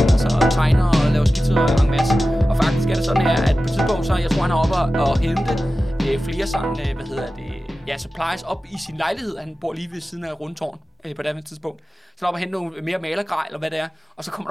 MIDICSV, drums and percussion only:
0, 0, Header, 1, 2, 480
1, 0, Start_track
1, 0, Tempo, 422535
1, 94, Time_signature, 4, 2, 24, 8
1, 15793, End_track
2, 0, Start_track
2, 0, Title_t, "Drums"
2, 95, Note_on_c, 9, 36, 118
2, 95, Note_on_c, 9, 42, 84
2, 209, Note_off_c, 9, 36, 0
2, 209, Note_off_c, 9, 42, 0
2, 335, Note_on_c, 9, 42, 56
2, 449, Note_off_c, 9, 42, 0
2, 462, Note_on_c, 9, 63, 87
2, 466, Note_on_c, 9, 42, 56
2, 466, Note_on_c, 9, 77, 54
2, 575, Note_off_c, 9, 42, 0
2, 575, Note_on_c, 9, 42, 79
2, 576, Note_off_c, 9, 63, 0
2, 580, Note_off_c, 9, 77, 0
2, 688, Note_off_c, 9, 42, 0
2, 816, Note_on_c, 9, 36, 60
2, 929, Note_off_c, 9, 36, 0
2, 1056, Note_on_c, 9, 38, 119
2, 1056, Note_on_c, 9, 42, 81
2, 1169, Note_off_c, 9, 38, 0
2, 1169, Note_off_c, 9, 42, 0
2, 1427, Note_on_c, 9, 36, 62
2, 1427, Note_on_c, 9, 42, 55
2, 1535, Note_off_c, 9, 42, 0
2, 1535, Note_on_c, 9, 42, 85
2, 1541, Note_off_c, 9, 36, 0
2, 1649, Note_off_c, 9, 42, 0
2, 1906, Note_on_c, 9, 42, 54
2, 1907, Note_on_c, 9, 64, 101
2, 2016, Note_off_c, 9, 42, 0
2, 2016, Note_on_c, 9, 36, 124
2, 2016, Note_on_c, 9, 42, 80
2, 2020, Note_off_c, 9, 64, 0
2, 2130, Note_off_c, 9, 36, 0
2, 2130, Note_off_c, 9, 42, 0
2, 2255, Note_on_c, 9, 42, 54
2, 2255, Note_on_c, 9, 77, 68
2, 2369, Note_off_c, 9, 42, 0
2, 2369, Note_off_c, 9, 77, 0
2, 2385, Note_on_c, 9, 63, 88
2, 2387, Note_on_c, 9, 42, 53
2, 2387, Note_on_c, 9, 77, 56
2, 2495, Note_off_c, 9, 42, 0
2, 2495, Note_on_c, 9, 42, 72
2, 2499, Note_off_c, 9, 63, 0
2, 2500, Note_off_c, 9, 77, 0
2, 2609, Note_off_c, 9, 42, 0
2, 2736, Note_on_c, 9, 36, 62
2, 2849, Note_off_c, 9, 36, 0
2, 2976, Note_on_c, 9, 38, 127
2, 2976, Note_on_c, 9, 42, 75
2, 3089, Note_off_c, 9, 38, 0
2, 3089, Note_off_c, 9, 42, 0
2, 3347, Note_on_c, 9, 42, 54
2, 3455, Note_off_c, 9, 42, 0
2, 3455, Note_on_c, 9, 42, 80
2, 3569, Note_off_c, 9, 42, 0
2, 3586, Note_on_c, 9, 77, 80
2, 3699, Note_off_c, 9, 77, 0
2, 3825, Note_on_c, 9, 42, 54
2, 3829, Note_on_c, 9, 64, 85
2, 3933, Note_off_c, 9, 42, 0
2, 3933, Note_on_c, 9, 42, 73
2, 3935, Note_on_c, 9, 36, 117
2, 3943, Note_off_c, 9, 64, 0
2, 4047, Note_off_c, 9, 42, 0
2, 4049, Note_off_c, 9, 36, 0
2, 4174, Note_on_c, 9, 42, 52
2, 4288, Note_off_c, 9, 42, 0
2, 4303, Note_on_c, 9, 63, 93
2, 4306, Note_on_c, 9, 42, 52
2, 4306, Note_on_c, 9, 77, 55
2, 4415, Note_off_c, 9, 42, 0
2, 4415, Note_on_c, 9, 42, 66
2, 4416, Note_off_c, 9, 63, 0
2, 4419, Note_off_c, 9, 77, 0
2, 4529, Note_off_c, 9, 42, 0
2, 4655, Note_on_c, 9, 36, 61
2, 4768, Note_off_c, 9, 36, 0
2, 4895, Note_on_c, 9, 38, 120
2, 4895, Note_on_c, 9, 42, 75
2, 5009, Note_off_c, 9, 38, 0
2, 5009, Note_off_c, 9, 42, 0
2, 5266, Note_on_c, 9, 36, 58
2, 5268, Note_on_c, 9, 38, 40
2, 5268, Note_on_c, 9, 42, 51
2, 5376, Note_off_c, 9, 42, 0
2, 5376, Note_on_c, 9, 42, 74
2, 5380, Note_off_c, 9, 36, 0
2, 5381, Note_off_c, 9, 38, 0
2, 5489, Note_off_c, 9, 42, 0
2, 5745, Note_on_c, 9, 64, 89
2, 5746, Note_on_c, 9, 42, 50
2, 5854, Note_off_c, 9, 42, 0
2, 5854, Note_on_c, 9, 42, 74
2, 5855, Note_on_c, 9, 36, 113
2, 5858, Note_off_c, 9, 64, 0
2, 5967, Note_off_c, 9, 42, 0
2, 5969, Note_off_c, 9, 36, 0
2, 6094, Note_on_c, 9, 42, 49
2, 6094, Note_on_c, 9, 77, 65
2, 6208, Note_off_c, 9, 42, 0
2, 6208, Note_off_c, 9, 77, 0
2, 6225, Note_on_c, 9, 42, 52
2, 6225, Note_on_c, 9, 77, 56
2, 6232, Note_on_c, 9, 63, 88
2, 6333, Note_off_c, 9, 42, 0
2, 6333, Note_on_c, 9, 42, 70
2, 6339, Note_off_c, 9, 77, 0
2, 6345, Note_off_c, 9, 63, 0
2, 6447, Note_off_c, 9, 42, 0
2, 6576, Note_on_c, 9, 36, 60
2, 6689, Note_off_c, 9, 36, 0
2, 6816, Note_on_c, 9, 38, 119
2, 6816, Note_on_c, 9, 42, 72
2, 6929, Note_off_c, 9, 38, 0
2, 6929, Note_off_c, 9, 42, 0
2, 7187, Note_on_c, 9, 42, 52
2, 7296, Note_off_c, 9, 42, 0
2, 7296, Note_on_c, 9, 42, 76
2, 7409, Note_off_c, 9, 42, 0
2, 7426, Note_on_c, 9, 77, 82
2, 7540, Note_off_c, 9, 77, 0
2, 7669, Note_on_c, 9, 42, 50
2, 7776, Note_on_c, 9, 36, 106
2, 7777, Note_off_c, 9, 42, 0
2, 7777, Note_on_c, 9, 42, 80
2, 7890, Note_off_c, 9, 36, 0
2, 7891, Note_off_c, 9, 42, 0
2, 8017, Note_on_c, 9, 42, 56
2, 8131, Note_off_c, 9, 42, 0
2, 8145, Note_on_c, 9, 63, 85
2, 8148, Note_on_c, 9, 42, 52
2, 8148, Note_on_c, 9, 77, 53
2, 8256, Note_off_c, 9, 42, 0
2, 8256, Note_on_c, 9, 42, 75
2, 8258, Note_off_c, 9, 63, 0
2, 8262, Note_off_c, 9, 77, 0
2, 8370, Note_off_c, 9, 42, 0
2, 8496, Note_on_c, 9, 36, 59
2, 8609, Note_off_c, 9, 36, 0
2, 8736, Note_on_c, 9, 38, 110
2, 8736, Note_on_c, 9, 42, 76
2, 8850, Note_off_c, 9, 38, 0
2, 8850, Note_off_c, 9, 42, 0
2, 9107, Note_on_c, 9, 36, 55
2, 9107, Note_on_c, 9, 42, 51
2, 9216, Note_off_c, 9, 42, 0
2, 9216, Note_on_c, 9, 42, 75
2, 9220, Note_off_c, 9, 36, 0
2, 9330, Note_off_c, 9, 42, 0
2, 9587, Note_on_c, 9, 42, 51
2, 9694, Note_off_c, 9, 42, 0
2, 9694, Note_on_c, 9, 42, 80
2, 9695, Note_on_c, 9, 36, 111
2, 9808, Note_off_c, 9, 42, 0
2, 9809, Note_off_c, 9, 36, 0
2, 9934, Note_on_c, 9, 42, 55
2, 9934, Note_on_c, 9, 77, 59
2, 10048, Note_off_c, 9, 42, 0
2, 10048, Note_off_c, 9, 77, 0
2, 10067, Note_on_c, 9, 42, 53
2, 10067, Note_on_c, 9, 77, 53
2, 10075, Note_on_c, 9, 63, 90
2, 10176, Note_off_c, 9, 42, 0
2, 10176, Note_on_c, 9, 42, 70
2, 10180, Note_off_c, 9, 77, 0
2, 10189, Note_off_c, 9, 63, 0
2, 10289, Note_off_c, 9, 42, 0
2, 10415, Note_on_c, 9, 36, 55
2, 10529, Note_off_c, 9, 36, 0
2, 10655, Note_on_c, 9, 38, 113
2, 10655, Note_on_c, 9, 42, 80
2, 10769, Note_off_c, 9, 38, 0
2, 10769, Note_off_c, 9, 42, 0
2, 11027, Note_on_c, 9, 42, 57
2, 11135, Note_off_c, 9, 42, 0
2, 11135, Note_on_c, 9, 42, 80
2, 11249, Note_off_c, 9, 42, 0
2, 11267, Note_on_c, 9, 77, 77
2, 11381, Note_off_c, 9, 77, 0
2, 11508, Note_on_c, 9, 42, 53
2, 11615, Note_off_c, 9, 42, 0
2, 11615, Note_on_c, 9, 42, 81
2, 11616, Note_on_c, 9, 36, 114
2, 11729, Note_off_c, 9, 36, 0
2, 11729, Note_off_c, 9, 42, 0
2, 11855, Note_on_c, 9, 42, 58
2, 11855, Note_on_c, 9, 77, 59
2, 11968, Note_off_c, 9, 42, 0
2, 11968, Note_off_c, 9, 77, 0
2, 11984, Note_on_c, 9, 63, 83
2, 11986, Note_on_c, 9, 42, 55
2, 11986, Note_on_c, 9, 77, 50
2, 12095, Note_off_c, 9, 42, 0
2, 12095, Note_on_c, 9, 42, 75
2, 12097, Note_off_c, 9, 63, 0
2, 12100, Note_off_c, 9, 77, 0
2, 12208, Note_off_c, 9, 42, 0
2, 12336, Note_on_c, 9, 36, 56
2, 12450, Note_off_c, 9, 36, 0
2, 12575, Note_on_c, 9, 38, 111
2, 12575, Note_on_c, 9, 42, 76
2, 12689, Note_off_c, 9, 38, 0
2, 12689, Note_off_c, 9, 42, 0
2, 12947, Note_on_c, 9, 36, 55
2, 12947, Note_on_c, 9, 42, 54
2, 13055, Note_off_c, 9, 42, 0
2, 13055, Note_on_c, 9, 42, 79
2, 13061, Note_off_c, 9, 36, 0
2, 13168, Note_off_c, 9, 42, 0
2, 13300, Note_on_c, 9, 63, 57
2, 13413, Note_off_c, 9, 63, 0
2, 13427, Note_on_c, 9, 42, 56
2, 13540, Note_off_c, 9, 42, 0
2, 15793, End_track
0, 0, End_of_file